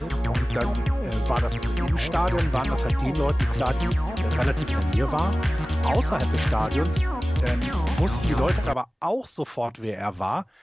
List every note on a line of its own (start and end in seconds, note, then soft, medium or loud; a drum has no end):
0.00 7.94 A#3 medium
0.00 3.87 F4 medium
0.00 1.86 G#4 medium
0.00 3.87 C#5 medium
0.10 0.31 A#1 medium
0.10 0.15 C#3 medium
0.10 open hi-hat loud
0.24 0.34 A#2 medium
0.24 closed hi-hat medium
0.35 0.43 A#2 loud
0.35 kick loud
0.35 clap loud
0.35 closed hi-hat soft
0.50 0.56 A#2 loud
0.61 0.82 A#1 medium
0.61 0.73 G#3 medium
0.61 open hi-hat loud
0.75 closed hi-hat medium
0.86 1.02 C#4 medium
0.86 kick loud
0.86 closed hi-hat soft
1.01 1.10 F3 medium
1.12 1.32 A#1 medium
1.12 open hi-hat loud
1.26 closed hi-hat medium
1.37 1.49 A#2 medium
1.37 kick loud
1.37 clap loud
1.37 closed hi-hat soft
1.51 1.58 A#2 medium
1.63 1.83 A#1 medium
1.63 1.67 A#2 medium
1.63 open hi-hat loud
1.77 1.86 F3 medium
1.77 closed hi-hat medium
1.88 2.04 A#2 medium
1.88 3.89 A#4 medium
1.88 kick loud
1.88 closed hi-hat medium
2.02 2.12 F3 loud
2.13 2.34 A#1 loud
2.13 2.18 C#3 medium
2.13 open hi-hat loud
2.28 2.37 A#2 medium
2.28 closed hi-hat medium
2.39 2.47 A#2 loud
2.39 kick loud
2.39 clap loud
2.39 closed hi-hat soft
2.53 2.59 A#2 loud
2.64 2.85 A#1 medium
2.64 2.76 G#3 medium
2.64 open hi-hat loud
2.78 closed hi-hat medium
2.90 3.06 C#4 medium
2.90 kick loud
2.90 closed hi-hat medium
3.04 3.13 F3 loud
3.15 3.36 A#1 medium
3.15 open hi-hat loud
3.29 kick medium
3.29 closed hi-hat medium
3.41 3.52 A#2 medium
3.41 kick loud
3.41 clap loud
3.41 closed hi-hat soft
3.55 3.61 A#2 loud
3.66 3.87 A#1 loud
3.66 3.71 A#2 medium
3.66 open hi-hat loud
3.80 3.90 F3 medium
3.80 open hi-hat medium
3.91 7.94 D#3 medium
3.91 4.07 D#3 medium
3.91 7.94 C#4 medium
3.91 7.94 F#4 medium
3.91 kick loud
3.91 closed hi-hat medium
4.06 4.15 A#3 loud
4.17 4.37 D#2 medium
4.17 4.22 F#3 medium
4.17 open hi-hat loud
4.31 4.40 D#3 medium
4.31 closed hi-hat medium
4.42 4.50 D#3 loud
4.42 kick loud
4.42 clap loud
4.42 closed hi-hat soft
4.57 4.63 D#3 loud
4.68 4.88 D#2 medium
4.68 4.79 C#4 medium
4.68 open hi-hat loud
4.82 closed hi-hat medium
4.93 5.09 F#4 medium
4.93 kick loud
4.93 closed hi-hat medium
5.07 5.17 A#3 loud
5.19 5.39 D#2 medium
5.19 open hi-hat loud
5.33 closed hi-hat medium
5.44 5.56 D#3 medium
5.44 kick loud
5.44 clap loud
5.44 closed hi-hat medium
5.58 5.64 D#3 loud
5.69 5.90 D#2 medium
5.69 5.74 D#3 medium
5.69 open hi-hat loud
5.83 5.93 A#3 medium
5.83 closed hi-hat medium
5.95 6.10 D#3 medium
5.95 kick loud
5.95 closed hi-hat medium
6.09 6.18 A#3 loud
6.20 6.41 D#2 loud
6.20 6.25 F#3 medium
6.20 open hi-hat loud
6.34 6.44 D#3 medium
6.34 closed hi-hat medium
6.46 6.53 D#3 loud
6.46 kick loud
6.46 clap loud
6.46 closed hi-hat medium
6.60 6.66 D#3 loud
6.71 6.92 D#2 medium
6.71 6.83 C#4 medium
6.71 open hi-hat loud
6.85 closed hi-hat medium
6.96 7.12 F#4 medium
6.96 kick loud
6.96 closed hi-hat medium
7.11 7.20 A#3 medium
7.22 7.42 D#2 medium
7.22 open hi-hat loud
7.36 7.40 D#3 medium
7.36 kick medium
7.36 closed hi-hat medium
7.47 7.55 D#3 medium
7.47 kick loud
7.47 snare medium
7.47 clap loud
7.47 closed hi-hat medium
7.62 7.74 C#4 medium
7.62 snare medium
7.73 7.93 C#2 medium
7.73 7.88 D#3 medium
7.73 open hi-hat loud
7.87 7.93 D#4 loud
7.87 snare medium
7.87 open hi-hat medium
7.98 8.14 A#2 medium
7.98 8.73 A#3 medium
7.98 8.73 F4 medium
7.98 8.73 G#4 medium
7.98 8.73 C#5 medium
7.98 kick loud
7.98 closed hi-hat medium
7.98 crash loud
7.98 cowbell medium
7.98 impact medium
7.98 shaker medium
8.12 8.19 B2 medium
8.12 shaker soft
8.24 8.44 A#1 loud
8.24 8.39 A#2 medium
8.24 open hi-hat loud
8.38 8.47 G#3 loud
8.38 closed hi-hat medium
8.38 cowbell medium
8.38 shaker medium
8.49 8.57 A#2 loud
8.49 kick loud
8.49 clap loud
8.49 closed hi-hat medium
8.49 shaker medium
8.63 8.73 A#2 medium
8.63 shaker soft